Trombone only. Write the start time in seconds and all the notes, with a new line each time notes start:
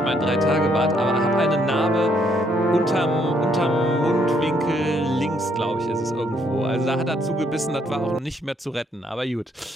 Already playing: D3
0.20 D#3
0.94 G3
1.70 A3
2.46 F3
2.84 D#3
3.23 A#2
3.99 D3
4.78 A#3
5.17 G3
5.56 D3
6.31 D#3
6.69 F3
7.07 G3
7.44 A3
7.84 F3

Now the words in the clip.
mein Drei-Tage-Bad, aber habe eine Narbe unterm, unterm Mundwinkel links, glaube ich, ist es irgendwo. Also da hat er zugebissen, das war auch nicht mehr zu retten, aber gut.